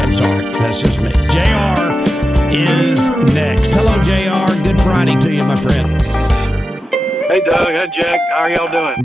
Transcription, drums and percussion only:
0.24 closed hi-hat
0.54 closed hi-hat
0.84 snare, closed hi-hat
1.15 kick, closed hi-hat
1.45 kick, closed hi-hat
1.76 closed hi-hat
2.06 snare, closed hi-hat
2.36 kick, closed hi-hat
2.52 snare
2.66 closed hi-hat
2.96 closed hi-hat
3.27 snare, closed hi-hat
3.57 kick, open hi-hat
3.87 kick, closed hi-hat
4.18 closed hi-hat
4.34 snare
4.48 snare, closed hi-hat
4.78 kick, closed hi-hat
5.08 closed hi-hat
5.39 closed hi-hat
5.54 snare
5.69 snare, closed hi-hat
6.00 kick, open hi-hat
6.30 kick, closed hi-hat, crash

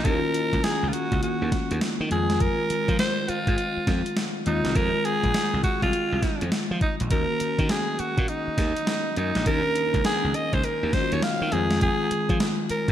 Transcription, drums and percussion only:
0.05 kick, closed hi-hat
0.34 closed hi-hat
0.53 kick, closed hi-hat
0.64 snare, closed hi-hat
0.93 closed hi-hat
1.12 kick, closed hi-hat
1.23 closed hi-hat
1.52 kick, snare, closed hi-hat
1.71 closed hi-hat
1.81 snare, closed hi-hat
2.11 closed hi-hat
2.30 snare, closed hi-hat
2.40 kick, closed hi-hat
2.70 closed hi-hat
2.88 kick, closed hi-hat
2.99 snare, closed hi-hat
3.29 closed hi-hat
3.47 kick, closed hi-hat
3.58 closed hi-hat
3.87 kick, snare, closed hi-hat
4.06 closed hi-hat
4.17 snare, closed hi-hat
4.46 closed hi-hat
4.65 snare, closed hi-hat
4.76 kick, closed hi-hat
5.05 closed hi-hat
5.23 kick, closed hi-hat
5.34 snare, closed hi-hat
5.64 kick, closed hi-hat
5.82 kick, closed hi-hat
5.93 closed hi-hat
6.22 kick, snare, closed hi-hat
6.41 closed hi-hat
6.52 snare, closed hi-hat
6.81 kick, closed hi-hat
7.00 closed hi-hat
7.11 kick, closed hi-hat
7.40 closed hi-hat
7.59 kick, closed hi-hat
7.69 snare, closed hi-hat
7.99 closed hi-hat
8.18 kick, closed hi-hat
8.28 closed hi-hat
8.58 kick, snare, closed hi-hat
8.77 closed hi-hat
8.87 snare, closed hi-hat
9.16 closed hi-hat
9.35 snare, closed hi-hat
9.46 kick, closed hi-hat
9.76 closed hi-hat
9.94 kick, closed hi-hat
10.05 snare, closed hi-hat
10.34 closed hi-hat
10.53 kick, closed hi-hat
10.64 closed hi-hat
10.93 kick, snare, closed hi-hat
11.12 closed hi-hat
11.22 snare, closed hi-hat
11.52 closed hi-hat
11.71 snare, closed hi-hat
11.81 kick, closed hi-hat
12.11 closed hi-hat
12.29 kick, closed hi-hat
12.40 snare, closed hi-hat
12.70 closed hi-hat

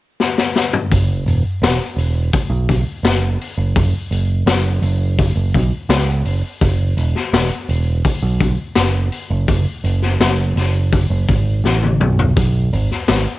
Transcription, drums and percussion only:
0.20 snare
0.38 snare
0.56 snare
0.73 mid tom
0.92 kick, open hi-hat
1.28 open hi-hat
1.63 snare, open hi-hat
1.98 open hi-hat
2.33 kick, open hi-hat
2.69 kick, open hi-hat
3.05 snare, open hi-hat
3.41 open hi-hat
3.76 kick, open hi-hat
4.12 open hi-hat
4.47 snare, open hi-hat
4.82 open hi-hat
5.18 kick, open hi-hat
5.54 kick, open hi-hat
5.90 snare, open hi-hat
6.25 open hi-hat
6.61 kick, open hi-hat
6.97 open hi-hat
7.15 snare
7.34 snare, open hi-hat
7.69 open hi-hat
8.05 kick, open hi-hat
8.40 kick, open hi-hat
8.75 snare, open hi-hat
9.12 open hi-hat
9.48 kick, open hi-hat
9.84 open hi-hat
10.02 snare
10.21 snare, open hi-hat
10.57 snare, open hi-hat
10.92 kick, open hi-hat
11.29 kick, open hi-hat
11.65 snare
11.83 high tom
12.01 mid tom
12.19 floor tom
12.37 kick, open hi-hat
12.73 open hi-hat
12.91 snare
13.08 snare, open hi-hat

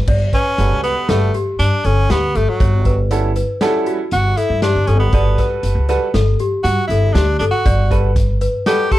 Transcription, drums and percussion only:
0.07 kick, crash
0.33 kick, closed hi-hat
0.58 snare, closed hi-hat
0.83 closed hi-hat
1.09 snare, closed hi-hat
1.34 closed hi-hat
1.59 closed hi-hat
1.84 closed hi-hat
2.10 snare, closed hi-hat
2.35 closed hi-hat
2.60 kick, closed hi-hat
2.85 kick, closed hi-hat
3.11 closed hi-hat
3.36 closed hi-hat
3.61 snare, closed hi-hat
3.86 closed hi-hat
4.11 closed hi-hat
4.37 closed hi-hat
4.62 snare, closed hi-hat
4.87 closed hi-hat
5.13 kick, closed hi-hat
5.38 kick, snare, closed hi-hat
5.63 closed hi-hat
5.89 snare, closed hi-hat
6.14 snare, closed hi-hat
6.39 closed hi-hat
6.65 closed hi-hat
6.90 closed hi-hat
7.15 snare, closed hi-hat
7.40 closed hi-hat
7.66 kick, closed hi-hat
7.91 kick, closed hi-hat
8.16 kick, snare, closed hi-hat
8.41 closed hi-hat
8.66 snare, closed hi-hat
8.91 kick, snare, closed hi-hat

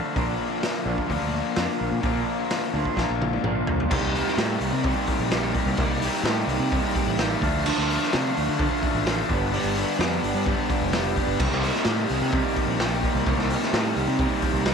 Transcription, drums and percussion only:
0.16 kick, open hi-hat
0.63 snare, open hi-hat
0.98 kick
1.10 kick, open hi-hat
1.56 snare, open hi-hat
2.03 kick, open hi-hat
2.50 snare, open hi-hat
2.85 kick
2.97 kick, snare
3.22 mid tom
3.33 mid tom
3.44 mid tom
3.67 floor tom
3.80 floor tom
3.91 kick, crash
4.15 open hi-hat
4.27 snare
4.38 snare, open hi-hat
4.61 open hi-hat
4.84 kick, open hi-hat
5.07 kick, open hi-hat
5.31 snare, open hi-hat
5.55 kick, open hi-hat
5.77 kick, open hi-hat
6.02 open hi-hat
6.25 snare, open hi-hat
6.49 open hi-hat
6.72 kick, open hi-hat
6.95 kick, open hi-hat
7.19 snare, open hi-hat
7.42 kick, open hi-hat
7.66 crash
7.79 snare
7.90 open hi-hat
8.03 snare
8.13 snare, open hi-hat
8.37 open hi-hat
8.59 kick, open hi-hat
8.83 kick, open hi-hat
9.07 snare, open hi-hat
9.29 kick, open hi-hat
9.54 open hi-hat
9.77 open hi-hat
10.00 snare, open hi-hat
10.24 open hi-hat
10.46 kick, open hi-hat
10.70 kick, open hi-hat
10.93 snare, open hi-hat
11.16 kick, open hi-hat
11.40 kick, crash
11.51 snare
11.63 open hi-hat
11.75 snare
11.84 snare, open hi-hat
12.09 open hi-hat
12.32 kick, open hi-hat
12.56 kick, open hi-hat
12.80 snare, open hi-hat
13.03 kick, open hi-hat
13.26 kick, open hi-hat
13.39 snare
13.50 open hi-hat
13.62 snare
13.73 snare, open hi-hat
13.96 open hi-hat
14.19 kick, open hi-hat
14.42 kick, open hi-hat
14.65 snare, open hi-hat

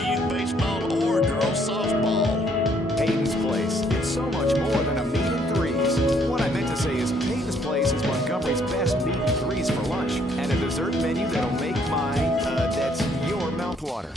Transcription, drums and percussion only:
0.00 snare, closed hi-hat
0.17 closed hi-hat
0.39 closed hi-hat
0.59 kick, closed hi-hat
0.81 closed hi-hat
1.01 closed hi-hat
1.23 kick, closed hi-hat
1.41 snare, closed hi-hat
1.84 closed hi-hat
2.06 closed hi-hat
2.24 kick, closed hi-hat
2.47 closed hi-hat
2.66 kick, closed hi-hat
2.89 closed hi-hat
3.07 snare, closed hi-hat
3.31 snare, closed hi-hat
3.49 open hi-hat
3.71 closed hi-hat
3.91 kick, closed hi-hat
4.33 closed hi-hat
4.55 closed hi-hat
4.73 snare, closed hi-hat
5.15 kick, closed hi-hat
5.38 closed hi-hat
5.56 kick, closed hi-hat
5.97 kick, closed hi-hat
6.21 closed hi-hat
6.38 snare, closed hi-hat
6.62 snare, closed hi-hat
6.79 kick, closed hi-hat
7.01 closed hi-hat
7.21 closed hi-hat
7.62 closed hi-hat
7.85 kick, closed hi-hat
8.03 snare, closed hi-hat
8.46 closed hi-hat
8.68 closed hi-hat
8.86 kick, closed hi-hat
9.27 kick, closed hi-hat
9.51 closed hi-hat
9.68 snare, closed hi-hat
9.92 snare, closed hi-hat
10.09 closed hi-hat
10.31 closed hi-hat
10.51 kick, closed hi-hat
10.93 closed hi-hat
11.16 closed hi-hat
11.33 snare, closed hi-hat
11.75 kick, closed hi-hat
11.98 closed hi-hat
12.16 kick, closed hi-hat
12.58 kick, closed hi-hat
12.82 closed hi-hat
12.99 snare, closed hi-hat
13.23 snare, closed hi-hat
13.40 closed hi-hat
13.62 closed hi-hat

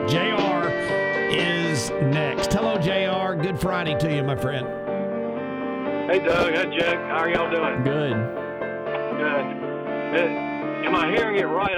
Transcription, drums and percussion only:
0.13 closed hi-hat
0.38 snare, closed hi-hat
0.63 kick, open hi-hat
0.89 closed hi-hat
1.13 closed hi-hat
1.38 snare, closed hi-hat
1.64 closed hi-hat
1.75 snare
1.87 kick, closed hi-hat
2.13 kick, closed hi-hat
2.37 snare
2.62 mid tom
2.75 floor tom
2.88 kick
3.13 kick
3.62 kick
3.87 kick
4.12 kick

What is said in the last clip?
JR is next. Hello, JR. Good Friday to you, my friend. Hey, Doug. Hey, Jack. How are y'all doing? Good. Good. Uh, am I hearing it right?